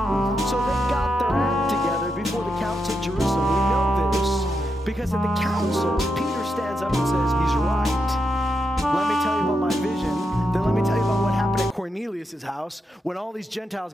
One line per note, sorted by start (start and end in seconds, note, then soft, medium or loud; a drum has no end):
0.00 0.65 G1 medium
0.00 1.31 E3 soft
0.00 0.08 G3 soft
0.00 1.31 B3 soft
0.00 1.31 D4 soft
0.07 0.39 G3 medium
0.07 1.31 G3 soft
0.07 1.30 A3 soft
0.11 1.33 C3 soft
0.37 1.33 B3 medium
0.37 brush sweep soft
0.37 snare soft
0.37 hi-hat pedal soft
0.68 0.97 C2 medium
1.00 1.29 D2 medium
1.29 3.13 G1 medium
1.29 3.17 F3 soft
1.29 3.18 A3 soft
1.29 3.17 A#3 medium
1.29 2.08 C#4 medium
1.29 brush sweep soft
1.33 3.17 C#4 medium
2.25 3.15 F3 medium
2.25 brush sweep soft
2.25 snare soft
2.25 hi-hat pedal soft
2.88 snare soft
3.16 5.00 C2 medium
3.16 5.04 G3 soft
3.16 5.05 A#3 soft
3.16 5.05 C#4 soft
3.16 5.05 E4 soft
3.16 brush sweep soft
3.16 snare soft
3.21 4.72 G3 medium
4.12 4.87 G4 soft
4.12 brush sweep soft
4.12 snare soft
4.12 hi-hat pedal soft
4.59 5.25 A#4 soft
5.03 5.93 F2 medium
5.03 brush sweep soft
5.12 5.68 G#3 medium
5.62 8.75 G#3 soft
5.66 8.77 C4 soft
5.66 8.79 D#4 soft
5.73 6.03 A#3 medium
5.73 8.81 G4 medium
5.97 6.87 E2 medium
5.97 brush sweep soft
5.97 snare soft
5.97 hi-hat pedal soft
6.01 6.97 C4 medium
6.89 8.73 C2 medium
6.89 8.78 D4 soft
6.89 8.79 F4 soft
6.89 8.79 G#4 soft
6.89 brush sweep soft
6.89 snare soft
6.95 7.60 A#3 medium
7.59 7.90 G#3 medium
7.85 8.80 C4 medium
7.85 brush sweep soft
7.85 snare soft
7.85 hi-hat pedal soft
8.77 9.98 E2 medium
8.77 brush sweep soft
8.77 snare soft
8.82 9.52 D4 medium
9.40 10.64 F#3 soft
9.40 10.64 B3 soft
9.40 10.66 D4 soft
9.45 10.67 F#4 soft
9.70 brush sweep soft
9.70 snare soft
9.70 hi-hat pedal soft
9.77 10.75 F#3 medium
10.02 10.31 D2 medium
10.32 10.62 A#1 medium
10.64 11.70 A1 medium
10.64 11.70 G3 soft
10.64 11.70 B3 soft
10.64 11.70 C#4 soft
10.64 11.70 E4 soft
10.64 brush sweep soft
10.74 11.70 G3 medium
11.57 11.70 G4 soft
11.57 brush sweep soft
11.57 snare soft
11.57 hi-hat pedal soft